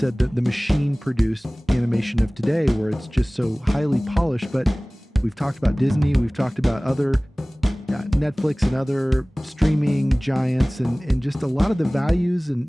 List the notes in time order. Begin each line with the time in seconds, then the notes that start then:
0.08 closed hi-hat
0.20 kick, closed hi-hat, muted conga
0.45 open hi-hat, muted conga
0.57 closed hi-hat
0.69 kick, snare, closed hi-hat, high conga
0.93 open hi-hat
1.06 closed hi-hat
1.19 kick, closed hi-hat
1.44 open hi-hat, low conga
1.58 closed hi-hat
1.69 kick, snare, closed hi-hat, high conga
1.93 open hi-hat, high conga
2.06 closed hi-hat
2.18 kick, closed hi-hat, muted conga
2.43 open hi-hat, muted conga
2.55 closed hi-hat
2.68 kick, snare, closed hi-hat, high conga
2.91 open hi-hat, low conga
3.04 closed hi-hat
3.17 kick, closed hi-hat, muted conga
3.42 open hi-hat, low conga
3.56 closed hi-hat
3.67 kick, snare, closed hi-hat, high conga
3.92 open hi-hat, high conga
4.05 closed hi-hat
4.17 kick, closed hi-hat, muted conga
4.42 open hi-hat, muted conga
4.54 closed hi-hat
4.66 kick, snare, closed hi-hat, high conga
4.90 open hi-hat
5.03 closed hi-hat
5.16 kick, closed hi-hat, muted conga
5.40 open hi-hat, low conga
5.54 closed hi-hat
5.65 kick, high tom, high conga
5.78 mid tom
5.90 mid tom, high conga
6.02 floor tom
6.14 kick, closed hi-hat, muted conga
6.40 open hi-hat, muted conga
6.52 closed hi-hat
6.64 kick, snare, closed hi-hat, high conga
6.88 open hi-hat, low conga
7.01 closed hi-hat
7.14 kick, closed hi-hat
7.38 open hi-hat, low conga
7.52 closed hi-hat
7.63 kick, snare, closed hi-hat, high conga
7.88 open hi-hat, high conga
8.01 closed hi-hat
8.12 kick, closed hi-hat, muted conga
8.37 open hi-hat, muted conga
8.50 closed hi-hat
8.62 kick, snare, closed hi-hat, high conga
8.87 open hi-hat
8.99 closed hi-hat
9.12 kick, closed hi-hat
9.37 open hi-hat, low conga
9.51 closed hi-hat
9.62 kick, snare, closed hi-hat, high conga
9.87 open hi-hat, high conga
9.99 closed hi-hat
10.11 kick, closed hi-hat, muted conga
10.36 open hi-hat, muted conga
10.49 closed hi-hat
10.60 kick, snare, closed hi-hat, high conga
10.85 open hi-hat, low conga
10.97 closed hi-hat
11.10 kick, closed hi-hat, muted conga
11.35 open hi-hat, low conga
11.49 closed hi-hat
11.60 kick, snare, closed hi-hat, high conga
11.85 open hi-hat, high conga
11.97 closed hi-hat
12.09 kick, closed hi-hat, muted conga